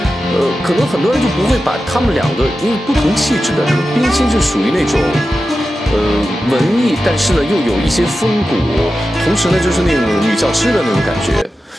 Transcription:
Already playing: sitar F4
0.04 overdriven electric guitar F2 C3 F3 A3 C4 F4, picked electric bass F2, transistor combo organ C5 A5 C6, kick, closed hi-hat
0.24 picked electric bass F2
0.42 closed hi-hat
0.60 picked electric bass F3
0.78 snare, closed hi-hat
1.13 picked electric bass D2, overdriven electric guitar F2 C3 F3 A3 C4 F4, sitar D4, closed hi-hat
1.49 sitar C4, kick, closed hi-hat
1.87 picked electric bass F2, closed hi-hat
2.05 kick
2.22 overdriven electric guitar F2 C3 F3 A3 C4 F4, snare, closed hi-hat
2.41 kick
2.59 closed hi-hat
2.94 picked electric bass D2, overdriven electric guitar D3 A3 D4 F4, sitar D4, transistor combo organ D5 A5 D6, kick, closed hi-hat
3.14 picked electric bass D2
3.30 sitar E4, closed hi-hat
3.51 picked electric bass D3
3.66 sitar F4, snare, closed hi-hat
4.03 picked electric bass C#2, overdriven electric guitar D3 A3 D4 F4, sitar G4, closed hi-hat
4.41 kick, closed hi-hat
4.78 picked electric bass D2, closed hi-hat
4.94 sitar F4, kick
5.13 overdriven electric guitar D3 A3 D4 F4, sitar E4, snare, closed hi-hat
5.32 kick
5.48 sitar D4, closed hi-hat
5.85 picked electric bass A#1, overdriven electric guitar A#2 D3 A#3 D4 F4, transistor combo organ A#5 C6, kick, closed hi-hat
6.05 picked electric bass A#1
6.23 closed hi-hat
6.42 picked electric bass A#2
6.59 snare, closed hi-hat
6.94 picked electric bass G1, overdriven electric guitar A#2 D3 A#3 D4 F4, closed hi-hat
7.32 kick, closed hi-hat
7.69 picked electric bass A#1, closed hi-hat
7.87 kick
8.03 overdriven electric guitar A#2 D3 A#3 D4 F4, snare
8.24 high tom
8.42 mid tom
8.59 floor tom
8.76 picked electric bass A1, overdriven electric guitar A2 E3 A3 C#4 E4, transistor combo organ C#5 E5 A5 C#6, kick, crash
9.14 sitar E4, closed hi-hat
9.34 sitar G4
9.50 picked electric bass C#2, sitar E4, snare, closed hi-hat
9.70 sitar A3
9.86 sitar E4, kick, closed hi-hat
10.05 picked electric bass E2, sitar G4
10.21 overdriven electric guitar A2 E3 A3 C#4 E4, sitar E4, closed hi-hat
10.41 picked electric bass A1, sitar A3
10.58 sitar E4, closed hi-hat
10.79 sitar G4
10.94 picked electric bass A1, sitar E4, snare, closed hi-hat
11.14 picked electric bass F#1, sitar A3
11.31 sitar G3, kick, closed hi-hat

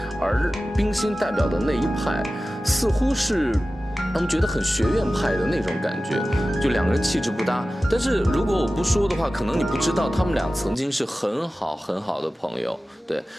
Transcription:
Already playing: 808-style bass G#1, nylon-string guitar E3 G#3 D#4, grand piano E3 F#3 G#3 B3 F4 F#4, woodwind section B4 G#5, synth bell G#6
0.11 nylon-string guitar B3, closed hi-hat
0.32 808-style bass E1, kick
0.54 nylon-string guitar G#3, finger snap, closed hi-hat
0.75 808-style bass E1, kick, closed hi-hat
0.97 nylon-string guitar B3, synth bell E6
1.18 closed hi-hat
1.34 synth bell F6
1.39 808-style bass G#1, nylon-string guitar G#2 D#4, grand piano C3 F#3 G#3 A#3 D#4, synth bell D#6, kick, closed hi-hat
1.61 closed hi-hat
1.82 grand piano C3 F#3 G#3 A#3 D#4, nylon-string guitar C4, closed hi-hat
2.04 closed hi-hat
2.25 nylon-string guitar F#3, finger snap, closed hi-hat
2.47 closed hi-hat
2.67 808-style bass G#1, nylon-string guitar C4, kick, closed hi-hat
2.89 kick, closed hi-hat
3.10 nylon-string guitar D#4, closed hi-hat
3.33 closed hi-hat
3.54 808-style bass G#1, nylon-string guitar C4, kick, closed hi-hat
3.97 nylon-string guitar F#3, synth bell F6, finger snap, closed hi-hat
4.18 closed hi-hat
4.39 808-style bass G#1, nylon-string guitar C4, synth bell F#6, kick
4.61 closed hi-hat
4.81 808-style bass G#1, nylon-string guitar G#2 D#4, grand piano C#3 F#3 G#3 A#3 D#4, woodwind section D#4 C#5 F#5 G#5, synth bell D#6, kick, closed hi-hat, crash
5.04 nylon-string guitar F#3
5.25 nylon-string guitar D#4, synth bell G#6, closed hi-hat
5.47 nylon-string guitar C#4
5.68 nylon-string guitar F#3, finger snap, closed hi-hat
5.90 nylon-string guitar D#4
6.10 grand piano C#3 F#3 G#3 A#3 C#4, nylon-string guitar C#4, synth bell F#6, closed hi-hat
6.25 closed hi-hat
6.32 808-style bass G#1, grand piano C3 F#3 G#3 A#3 D#4, nylon-string guitar F#3, finger snap, kick
6.38 grand piano C#3, closed hi-hat
6.49 synth bell G6
6.53 nylon-string guitar G#2 D#4, synth bell G#6, closed hi-hat
6.75 808-style bass D#2, nylon-string guitar F#3
6.97 808-style bass G#1, nylon-string guitar D#4, closed hi-hat
7.18 nylon-string guitar C#4
7.39 nylon-string guitar F#3, finger snap, closed hi-hat
7.61 nylon-string guitar D#4
7.82 808-style bass G#1, nylon-string guitar C#4, synth bell F6, kick, closed hi-hat
8.04 nylon-string guitar F#3
8.24 808-style bass G#1, grand piano B2 F3 G#3 A#3 D#4, nylon-string guitar G#3 A#4, woodwind section F4 A#4 D#5 A#5, synth bell D#6, kick, closed hi-hat
8.47 nylon-string guitar B3
8.68 nylon-string guitar A#4, closed hi-hat
8.89 808-style bass G#1, nylon-string guitar F4, kick
9.10 nylon-string guitar B3, finger snap, closed hi-hat
9.32 nylon-string guitar A#4
9.53 grand piano B2 F3 G#3 A#3 D#4, nylon-string guitar F4, closed hi-hat
9.62 synth bell F6
9.68 synth bell D#6, closed hi-hat
9.74 grand piano B2 F3 G#3 A#3 D#4, nylon-string guitar B3, finger snap
9.80 synth bell C#6, closed hi-hat
9.89 synth bell D#6
9.96 nylon-string guitar G#3 A#4, closed hi-hat
10.18 808-style bass G#1, nylon-string guitar B3, kick
10.39 nylon-string guitar A#4, closed hi-hat
10.61 nylon-string guitar F4

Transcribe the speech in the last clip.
而冰心代表的那一派，似乎是。他们觉得很学院派的那种感觉，就两个人气质不搭。但是如果我不说的话，可能你不知道他们俩曾经是很好很好的朋友，对。